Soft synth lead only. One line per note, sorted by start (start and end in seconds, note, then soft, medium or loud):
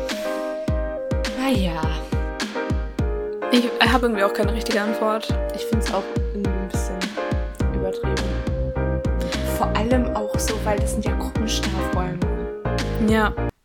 0.10 0.64 D#5 loud
0.68 0.98 D#5 loud
0.97 2.12 C5 loud
2.99 3.52 G#4 medium
3.56 4.10 A#4 loud
4.14 4.73 A#4 loud
4.72 5.29 D5 loud
5.29 5.56 D5 loud
5.58 6.70 A#4 loud
7.60 8.19 A#4 medium
8.18 8.75 C5 loud
8.76 9.35 C5 loud
9.33 9.90 D#5 loud
9.91 10.21 D#5 loud
10.20 11.35 C5 loud
12.22 12.81 G#4 medium
12.79 13.37 A#4 medium
13.37 13.49 A#4 loud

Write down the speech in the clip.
Naja. Ich habe irgendwie auch keine richtige Antwort. Ich find's auch irgendwie ein bisschen übertrieben. Vor allem auch so, weil das sind ja Gruppenschlafräume. Ja.